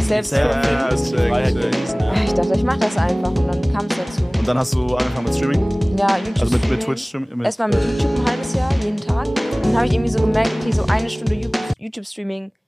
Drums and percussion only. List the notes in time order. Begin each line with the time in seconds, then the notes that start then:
0.09 closed hi-hat
0.25 closed hi-hat
0.36 kick, closed hi-hat
0.52 closed hi-hat
0.63 snare, clap, closed hi-hat
0.80 closed hi-hat
0.91 closed hi-hat
1.07 closed hi-hat
1.18 kick, closed hi-hat
1.34 closed hi-hat
1.45 kick, closed hi-hat
1.62 closed hi-hat
1.73 snare, clap, closed hi-hat
1.89 closed hi-hat
2.00 kick, closed hi-hat
2.16 kick, snare, closed hi-hat
2.27 closed hi-hat
2.43 closed hi-hat
2.54 kick, closed hi-hat
2.71 closed hi-hat
2.82 snare, clap, closed hi-hat
2.98 kick, closed hi-hat
3.09 closed hi-hat
3.25 closed hi-hat
3.36 kick, closed hi-hat
3.53 closed hi-hat
3.63 kick, closed hi-hat
3.80 closed hi-hat
3.91 snare, clap, closed hi-hat
4.07 closed hi-hat
4.18 kick, closed hi-hat
4.34 kick, snare, closed hi-hat
4.45 closed hi-hat
4.61 closed hi-hat
4.72 kick, closed hi-hat
4.89 closed hi-hat
5.00 snare, clap, closed hi-hat
5.16 closed hi-hat
5.27 closed hi-hat
5.43 closed hi-hat
5.54 kick, closed hi-hat
5.71 closed hi-hat
5.81 kick, closed hi-hat
5.98 closed hi-hat
6.09 snare, clap, closed hi-hat
6.25 closed hi-hat
6.36 kick, closed hi-hat
6.52 kick, snare, closed hi-hat
6.63 kick, snare
7.72 kick, closed hi-hat, crash
7.89 closed hi-hat
8.00 kick, closed hi-hat
8.16 closed hi-hat
8.27 snare, clap, closed hi-hat
8.43 closed hi-hat
8.54 kick, open hi-hat
8.71 kick, snare, closed hi-hat
8.82 closed hi-hat
8.98 closed hi-hat
9.09 kick, closed hi-hat
9.25 closed hi-hat
9.36 snare, clap, closed hi-hat
9.53 closed hi-hat
9.64 open hi-hat
9.80 closed hi-hat
9.90 kick, closed hi-hat
10.07 closed hi-hat
10.18 kick, closed hi-hat
10.34 closed hi-hat
10.45 snare, clap, closed hi-hat
10.61 closed hi-hat
10.72 kick, open hi-hat
10.88 kick, snare, closed hi-hat
10.99 closed hi-hat
11.15 closed hi-hat
11.27 kick, closed hi-hat
11.43 closed hi-hat
11.54 snare, clap, closed hi-hat
11.70 kick, closed hi-hat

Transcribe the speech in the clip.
selbst selber finden. finden, bisschen die check, Freiheit check. genießen, ja. Ich dachte, ich mache das einfach und dann kam es dazu. Und dann hast du angefangen mit Streaming? Ja, YouTube Also mit, Streaming. mit Twitch? Stream- Mit, Erstmal mit äh, YouTube ein halbes Jahr, jeden Tag. Und dann habe ich irgendwie so gemerkt, okay, so eine Stunde YouTube-Streaming,